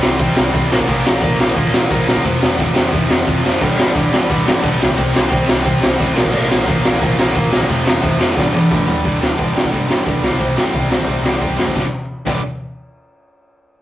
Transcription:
0.02 C2 C3 G3 C4, snare
0.19 C2 C3 G3 C4, kick, ride
0.37 C2 C3 G3 C4, snare
0.54 C2 C3 G3 C4, kick, ride
0.72 A#1 A#2 F3 A#3, snare
0.80 kick
0.88 A#1 A#2 F3 A#3, kick, crash
1.05 A#1 A#2 F3 A#3, snare
1.21 A#1 A#2 F3 A#3, kick, ride
1.39 A#1 A#2 F3 A#3, snare
1.56 A#1 A#2 F3 A#3, kick, ride
1.72 A#1 A#2 F3 A#3, snare
1.91 A#1 A#2 F3 A#3, kick, ride
2.07 A#1 A#2 F3 A#3, snare
2.16 kick
2.24 F1 F2 C3 F3, kick, ride
2.41 F1 F2 C3 F3, snare
2.58 F1 F2 C3 F3, kick, ride
2.74 F1 F2 C3 F3, snare
2.91 F1 F2 C3 F3, kick, ride
3.08 F1 F2 C3 F3, snare
3.26 F1 F2 C3 F3, kick, ride
3.43 F1 F2 C3 F3, snare
3.60 G1 G2 D3 G3, kick, crash
3.78 G1 G2 D3 G3, snare
3.94 G1 G2 D3 G3, kick, ride
4.11 G1 G2 D3 G3, snare
4.29 G1 G2 D3 G3, kick, ride
4.46 G1 G2 D3 G3, snare
4.62 A#1 G2 D3 G3, kick, ride
4.79 C2 C3 G3 C4, snare
4.90 kick
4.97 C2 C3 G3 C4, kick, ride
5.13 C2 C3 G3 C4, snare
5.29 C2 C3 G3 C4, kick, ride
5.46 C3 G3 C4, snare
5.50 C2
5.63 C2 C3 G3 C4, kick, ride
5.81 C2 C3 G3 C4, snare
5.99 C2 C3 G3 C4, kick, ride
6.15 A#1 A#2 F3 A#3, snare
6.25 kick
6.32 A#1 A#2 F3 A#3, kick, crash
6.49 A#1 A#2 F3 A#3, snare
6.66 A#1 A#2 F3 A#3, kick, ride
6.82 A#1 A#2 F3 A#3, snare
7.00 A#1 A#2 F3 A#3, kick, ride
7.18 A#1 A#2 F3 A#3, snare
7.35 A#1 A#2 F3 A#3, kick, ride
7.51 A#1 A#2 F3 A#3, snare
7.61 kick
7.68 F1 F2 C3 F3, kick, ride
7.85 F1 F2 C3 F3, snare
8.01 F1 F2 C3 F3, kick, ride
8.19 F1 F2 C3 F3, snare
8.36 G1 G2 D3 G3, kick, snare
8.53 G1 G2 D3 G3, high tom
8.70 G1 G2 D3 G3, kick, mid tom
8.86 G1 G2 D3 G3, floor tom
9.04 G1 G2 D3 G3, kick, open hi-hat
9.20 D2 G2 D3 G3, snare
9.37 G1 G2 D3 G3, kick, open hi-hat
9.53 G1 G2 D3 G3, snare
9.65 kick
9.70 G1 G2 D3 G3, kick, open hi-hat
9.87 G1 G2 D3 G3, snare
10.05 G1 G2 D3 G3, kick, open hi-hat
10.22 C2 C3 G3 C4, snare
10.32 kick
10.39 C2 C3 G3 C4, kick, open hi-hat
10.56 G1 C3 G3 C4, snare
10.73 C2 C3 G3 C4, kick, open hi-hat
10.89 C2 C3 G3 C4, snare
11.00 kick
11.06 C2 C3 G3 C4, kick, open hi-hat
11.23 C2 C3 G3 C4, snare
11.40 C2 C3 G3 C4, kick, open hi-hat
11.57 F1 C3 G3 C4, snare
11.67 kick
11.75 G1 G2 D3 G3, kick, snare
12.26 G1 G2 D3 G3, kick, crash

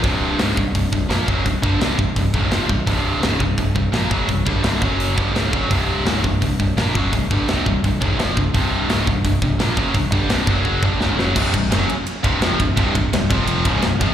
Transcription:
0.03 C1 C2 G2 C3, kick, open hi-hat
0.38 C#1 C#2 G#2 C#3, snare, open hi-hat
0.57 C1 C2 G2, kick
0.75 C1 C2 G2, kick, open hi-hat
0.92 C1 C2 G2, kick
1.09 A#1 A#2 F3 A#3, snare, open hi-hat
1.27 F#1 F#2 C#3 F#3, kick
1.45 C1 C2 G2, kick, open hi-hat
1.62 G1 G2 D3 G3, kick
1.80 C1 C2 G2 C3, snare, open hi-hat
1.98 C1 C2 G2, kick
2.16 C1 C2 G2, kick, open hi-hat
2.33 C#1 C#2 G#2 C#3, kick
2.50 F1 F2 C3 F3, snare, open hi-hat
2.69 C1 C2 G2, kick
2.87 C1 C2 G2 C3, kick, open hi-hat
3.22 C#1 C#2 G#2 C#3, snare, open hi-hat
3.40 C1 C2 G2, kick
3.58 C1 C2 G2, kick, open hi-hat
3.75 C1 C2 G2, kick
3.92 A#1 A#2 F3 A#3, snare, open hi-hat
4.10 F#1 F#2 C#3 F#3, kick
4.27 C1 C2 G2, kick, open hi-hat
4.45 G1 G2 D3 G3, kick
4.62 C1 C2 G2 C3, snare, open hi-hat
4.80 F#1 F#2 C#3 F#3, kick
5.00 open hi-hat
5.16 G1 G2 D3 G3, kick
5.33 C#1 C#2 G#2 C#3, snare, open hi-hat
5.51 F#1 F#2 C#3 F#3, kick
5.68 C1 C2 G2 C3, kick, open hi-hat
6.05 C#1 C#2 G#2 C#3, snare, open hi-hat
6.24 C1 C2 G2, kick
6.41 C1 C2 G2, kick, open hi-hat
6.59 C1 C2 G2, kick
6.77 A#1 A#2 F3 A#3, snare, open hi-hat
6.95 F#1 F#2 C#3 F#3, kick
7.13 C1 C2 G2, kick, open hi-hat
7.31 G1 G2 D3 G3, kick
7.48 C1 C2 G2 C3, snare, open hi-hat
7.66 C1 C2 G2, kick
7.84 C1 C2 G2, kick, open hi-hat
8.00 C#1 C#2 G#2 C#3, kick
8.18 F1 F2 C3 F3, snare, open hi-hat
8.37 C1 C2 G2, kick
8.54 C1 C2 G2 C3, kick, open hi-hat
8.88 C#1 C#2 G#2 C#3, snare, open hi-hat
9.07 C1 C2 G2, kick
9.25 C1 C2 G2, kick, open hi-hat
9.42 C1 C2 G2, kick
9.59 A#1 A#2 F3 A#3, snare, open hi-hat
9.76 F#1 F#2 C#3 F#3, kick
9.94 C1 C2 G2, kick, open hi-hat
10.12 G1 G2 D3 G3, kick
10.29 C1 C2 G2 C3, snare, open hi-hat
10.47 F#1 F#2 C#3 F#3, kick
10.65 kick
10.82 G1 G2 D3 G3, kick
10.99 C#1 C#2 G#2 C#3, snare
11.17 F#1 F#2 C#3 F#3, snare
11.35 C1 C2 G2 C3, kick, crash
11.53 C1 C2 G2, kick, ride
11.70 F#1 F#2 C#3 F#3, snare, ride
11.88 muted picked electric bass stroke, muted distorted electric guitar stroke, ride
12.07 ride
12.23 C1 C2 G2 C3, kick, ride
12.41 F1 F2 C3 F3, snare, ride
12.60 C1 C2 G2, kick, ride
12.77 C1 C2 G2 C3, kick, ride
12.95 C1 C2 G2, kick, ride
13.13 C1 C2 G2, snare, ride
13.30 F1 F2 C3 F3, kick, ride
13.47 ride
13.65 C#1 C#2 G#2 C#3, kick, ride
13.82 C1 C2 G2, snare, ride
14.00 F1 F2 C3 F3, kick, ride

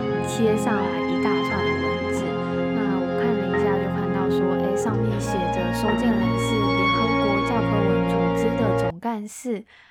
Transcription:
Already playing: F1 F#3 C4 G#4 F#5 F#6, impact
0.12 F3 G#3 G#5
0.47 F2
0.81 F2 C4 C6
1.16 F2
1.50 F2 G#6
1.85 F2
2.18 F2 F3 F5
2.53 F3
2.86 F3
3.19 F2
3.53 F2 A#6
3.87 F2
4.21 F2
4.54 F2
4.88 A#1 A#2 C#4 A#4
5.22 G#3 A#3 G#5
5.56 A#3 A#5
5.88 A#2 A#5 A#6
6.23 A#2 C#4 C#6
6.57 A#2
6.91 A#2
7.26 A#2
7.57 A#2 F3 F5
7.91 A#3
8.25 A#3
8.59 A#2

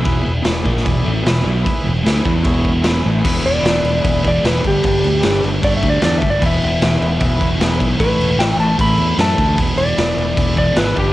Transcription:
0.02 E1 E2 B2 E3 E4 G#4 B4, kick, crash
0.22 E2 B2
0.26 E1
0.43 E1 E2 B2 E4 G#4 D5, snare, crash
0.64 A#1 A#2 F3 A#3, kick
0.77 snare
0.81 E2 B2 E4 G#4 D5
0.86 E1, kick, crash
1.02 A1 A2 E3 A3
1.23 E1 E2 B2 E4 G#4 B4, crash
1.27 snare
1.42 B1 B2 F#3 B3
1.62 E4 G#4 B4, muted distorted electric guitar stroke, kick
1.67 crash
1.84 E1 E2 B2
2.03 D2 D3 A3 D4 E4 G#4 B4, snare, crash
2.24 E2 E3 B3 E4, kick
2.43 E1 E2 B2 E3 E4 G#4 C#5, kick, crash
2.65 kick
2.81 E4 G#4 B4, snare, crash
3.03 A1 A2 E3 A3
3.20 E2 E4 G#4 B4
3.25 E1 B2 E3, kick, crash
3.44 E1 D5, crash
3.59 E1 E4 G#4 B4
3.65 snare, crash
3.83 E1, crash
4.00 E4 G#4 B4
4.04 E1, kick, crash
4.23 B2 E3, kick, crash
4.28 E2 D5
4.43 E1 E2 B2 E4 G#4 B4, snare, crash
4.49 E3
4.59 D4 G4 B4
4.63 G1 G2 D3, kick, crash
4.67 G3 G4
4.83 G1, kick, crash
5.04 D2, crash
5.20 D4 G4 B4, snare, crash
5.24 G1
5.44 G1, crash
5.61 G1 G2 D3 D4 G4 C#5 D5, kick, crash
5.67 G3
5.77 G3 E5
5.83 D2 G2 D3, kick, crash
5.90 D5
6.02 E2 D4 G4 A4 D5, snare, crash
6.18 E5, kick, crash
6.23 G1
6.30 D5
6.39 E1 E2 B2 E4 G#4 B4, kick, crash
6.44 E3 E5
6.62 E1, crash
6.82 E1 E4 G#4 B4, snare, crash
7.01 E1, crash
7.19 E1 E4 G#4 B4, kick, crash
7.37 B2 E3
7.41 E2, kick, crash
7.58 E1 E2 B2, snare, crash
7.63 E3 E4 G#4 B4
7.80 B1, kick, crash
7.97 A1 A2 E3 B4 C#5, kick, crash
8.02 A3 E4 A4
8.17 E1
8.21 crash
8.37 A1 G5, snare, crash
8.41 E4 A4 B4
8.57 A1 A5, crash
8.79 A1 E4 A4 E5 B5, kick, crash
8.96 E2 E3 A3, crash
9.00 A2
9.16 F#2 A2 E3 E4 A4 E5, snare, crash
9.21 A3 A5
9.38 D2, kick, crash
9.54 E2 B2 E4 G#4 B4
9.58 E1 E3, kick, crash
9.76 E1 D5, crash
9.96 E1 E4 G#4 B4, snare, crash
10.17 E1, crash
10.36 E1 E4 G#4 D5, kick, crash
10.54 B2 E3 D5, kick, crash
10.59 E2
10.74 G#1 E2 B2 G#4 B4, snare, crash
10.79 E3 E4 D5
10.93 G2 D3, kick, crash
10.97 G1 G3 D4 G4 B4

